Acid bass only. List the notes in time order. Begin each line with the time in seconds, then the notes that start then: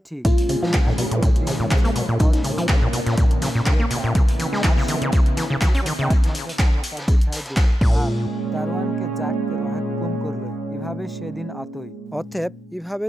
0.25 A#2
0.49 C#3
0.63 F3
0.74 C#3
0.87 A#2
0.98 B2
1.11 A#2
1.22 A#2
1.47 C#3
1.60 A#2
1.71 C#3
1.84 A#3
1.95 B2
2.09 A#2
2.20 A#2
2.44 C#3
2.58 F3
2.69 C#3
2.82 A#2
2.93 B2
3.06 A#2
3.18 A#2
3.42 C#3
3.55 A#2
3.66 C#3
3.80 A#3
3.91 B2
4.04 A#2
4.15 C#3
4.39 E3
4.53 G#3
4.64 E3
4.77 C#3
4.88 D#3
5.02 C#3
5.13 C#3
5.37 E3
5.50 C#3
5.62 E3
5.75 C#4
5.86 D#3
5.99 C#3
7.81 A#2